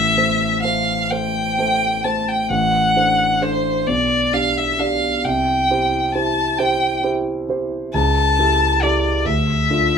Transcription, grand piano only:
Already playing: A1
0.17 A3 A4 C5
0.64 A3 A4 C5
1.11 A3 A4 C5
1.59 A3 A4 C5
2.05 A3 A4 C5
2.50 A1
2.96 D4 A4 C5
3.41 D4 A4 C5
3.87 B1
4.33 D4 G4 D5
4.79 D4 G4 D5
5.25 C2
5.70 E4 G4 C5
6.15 E4 G4 C5
6.59 E4 G4 C5
7.03 E4 G4 C5
7.49 E4 G4 C5
7.94 C#2
8.38 E4 G4 A4
8.82 E4 G4 A4
9.25 D2
9.70 D4 F4 A4

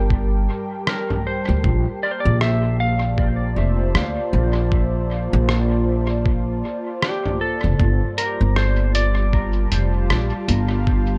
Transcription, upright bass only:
Already playing: G1
1.49 D2
1.64 A#1
2.25 A#1
3.56 F1
3.95 D2
4.33 A#1
5.33 A#1
7.64 F1
7.79 G1
8.41 G1
9.72 F1
10.10 A#1
10.48 G1

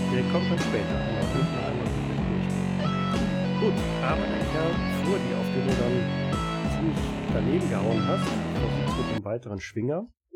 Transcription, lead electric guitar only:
Already playing: B4
0.57 C#5
1.22 E5
2.80 E5
3.13 C#5
3.44 B4
4.08 C#5
4.40 C#5
5.04 B4
5.68 C#5
6.32 E5
7.91 E5
8.22 C#5
8.55 B4
8.86 C#5

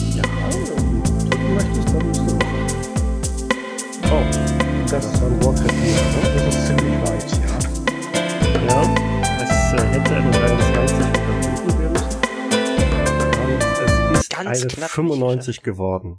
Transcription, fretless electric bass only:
Already playing: A1
0.50 E1
0.78 E1
1.05 A1
1.87 A1
2.68 E1
4.05 D2
4.86 A1
5.14 A1
5.41 D2
6.23 D2
7.05 A1
8.42 A1
9.24 E1
9.51 E1
9.78 A1
10.60 A1
11.42 E1
12.78 D2
13.60 A1
13.87 A1
14.14 D2

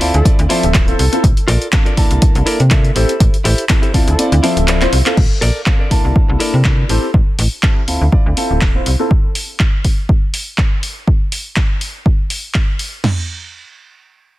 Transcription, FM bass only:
0.01 D2
0.14 D2
0.39 D2
0.64 D1
0.99 C2
1.24 A#1
1.48 A#1
1.97 C2
2.11 C2
2.22 C2
2.35 C2
2.60 C3
2.96 A1
3.20 A1
3.45 A1
3.94 D2
4.07 D2
4.32 D2
4.57 D1
4.93 C2
5.17 A#1
5.42 A#1
5.91 C2
6.05 C2
6.29 C2
6.54 C3
6.89 A1
7.14 A1
7.39 A1
7.88 D2
8.01 D2
8.26 D2
8.51 D1
8.87 C2

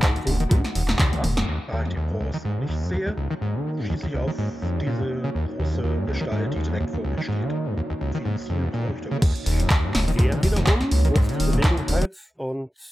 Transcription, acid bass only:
0.03 D#2
0.16 D#2
0.27 C#2
0.40 D#3
0.51 G#2
0.75 D#2
0.89 D#1
0.99 D#2
1.13 C#2
1.24 D#2
1.37 F#2
1.48 D#2
1.72 D#2
1.85 F#2
1.96 D#2
2.10 G#2
2.21 C#2
2.34 D#3
2.45 G#2
2.58 D#3
2.69 D#2
2.82 F#2
2.93 D#2
3.06 D#2
3.17 C#2
3.31 D#3
3.41 G#2
3.55 D#3
3.79 F#2
3.90 D#2
4.03 D#2
4.14 C#2
4.27 D#3
4.38 G#2
4.62 F2
4.76 D#2
4.87 A#2
5.00 D#2
5.24 C#3
5.35 D#2
5.59 D#2
5.73 F#2
5.83 D#2
5.97 G#2
6.07 C#2
6.21 D#3
6.32 G#2
6.45 D#3
6.56 D#2
6.69 F#2
6.80 D#2
6.93 D#2
7.04 C#2
7.18 D#3
7.28 G#2
7.42 D#3
7.66 F#2
7.77 D#2
7.90 D#2
8.01 C#2
8.14 D#3
8.25 G#2
8.49 F2
8.63 D#2
8.74 A#2
8.87 D#2
9.11 C#3
9.22 D#2
9.46 D#2
9.60 F#2
9.70 D#2
9.84 G#2
9.95 C#2
10.08 D#3
10.19 G#2
10.32 D#3
10.43 D#2
10.56 F#2
10.67 D#2
10.81 D#2
10.91 C#2
11.05 D#3
11.16 G#2
11.29 D#3
11.53 F#2
11.64 D#2
11.77 D#2
11.88 C#2
12.02 D#3

